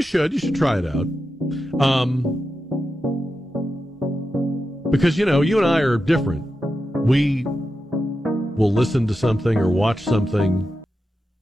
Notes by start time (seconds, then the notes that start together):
0.43 D#3 F#3 B3 C#4
0.94 D#3 F#3 B3 C#4
1.40 D#3 F#3 B3 C#4
1.73 D#3 F#3 B3 C#4
2.24 D#3 F#3 B3 C#4
2.71 D#3 F#3 B3 C#4
3.04 C#3 F#3 A#3 C#4
3.55 C#3 F#3 A#3 C#4
4.01 C#3 F#3 A#3 C#4
4.34 C#3 F#3 A#3 C#4
4.85 C#3 F#3 A#3 C#4
5.32 C#3 F#3 A#3 C#4
5.64 C#3 E3 G#3 C#4
6.15 C#3 E3 G#3 C#4
6.62 C#3 E3 G#3 C#4
6.94 C#3 E3 G#3 C#4
7.45 C#3 E3 G#3 C#4
7.92 C#3 E3 G#3 C#4
8.25 D#3 F#3 A#3 D#4
8.76 D#3 F#3 A#3 D#4
9.23 D#3 F#3 A#3 D#4
9.56 D#3 F#3 A#3 D#4
10.07 D#3 F#3 A#3 D#4
10.39 D#3 F#3 A#3 D#4